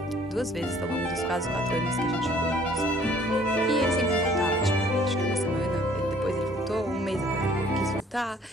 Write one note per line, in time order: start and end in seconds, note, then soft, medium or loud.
0.00 0.58 G2 soft
0.00 0.65 D3 soft
0.00 0.07 D4 soft
0.00 0.18 G4 soft
0.00 0.24 D5 soft
0.07 0.51 D4 soft
0.35 0.63 G3 soft
0.62 1.41 F2 soft
0.62 1.39 A4 soft
0.62 0.70 F5 medium
0.89 1.33 C4 soft
0.89 1.07 A5 medium
1.05 1.18 G5 soft
1.17 1.41 E4 soft
1.17 1.41 A4 soft
1.17 1.26 F5 medium
1.43 2.22 B1 soft
1.43 3.00 B4 soft
1.43 1.72 E5 medium
1.70 2.13 B3 soft
1.70 1.84 D5 medium
1.86 1.91 F5 medium
1.97 2.21 D4 soft
1.97 2.21 F4 soft
1.97 2.03 G5 medium
2.13 2.18 F5 medium
2.25 3.01 E2 soft
2.25 2.54 E5 medium
2.51 2.93 B3 soft
2.51 2.64 G5 medium
2.66 2.70 F5 medium
2.77 3.01 D4 soft
2.77 3.01 G4 soft
2.77 3.02 E5 medium
3.02 3.80 A2 medium
3.02 3.84 B4 medium
3.02 3.29 D5 medium
3.29 3.72 A3 soft
3.29 3.36 C5 medium
3.46 3.58 E5 medium
3.56 3.80 E4 soft
3.56 3.80 A4 soft
3.56 3.70 D5 medium
3.71 3.84 C5 medium
3.81 4.60 F2 medium
3.81 4.64 A4 medium
3.81 4.09 D5 medium
4.08 4.51 A3 soft
4.08 4.23 F5 medium
4.25 4.30 G5 medium
4.35 4.60 F4 soft
4.35 4.60 A4 soft
4.35 4.54 A5 medium
4.52 4.64 F5 medium
4.62 5.42 G2 medium
4.62 5.45 G4 medium
4.62 4.91 D5 medium
4.90 5.34 B3 soft
4.90 5.08 C5 medium
5.07 5.18 B4 soft
5.18 5.43 F4 soft
5.18 5.43 G4 soft
5.18 5.35 D5 medium
5.34 5.49 B4 soft
5.46 7.10 C2 soft
5.46 6.22 E4 soft
5.46 6.87 C5 medium
5.74 6.18 G2 soft
6.03 6.47 E4 soft
6.28 6.56 E4 soft
6.28 6.74 G4 soft
6.56 7.02 E4 soft
6.56 6.62 G4 soft
6.72 6.78 F4 soft
6.85 7.14 C4 soft
6.85 7.13 E4 soft
7.13 8.00 C2 soft
7.13 7.43 E4 medium
7.13 7.98 A4 medium
7.41 7.85 G2 soft
7.41 7.55 G4 medium
7.56 7.61 F4 medium
7.68 8.00 C4 soft
7.68 7.95 E4 medium
7.95 8.00 D4 medium
7.95 8.00 E4 soft
7.95 8.00 G4 soft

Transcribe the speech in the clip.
duas vezes ao longo dos quase quatro anos que a gente ficou juntos. E ele sempre voltava, tipo, acho que uma semana, ele, depois ele voltou, um mês depois ele quis voltar.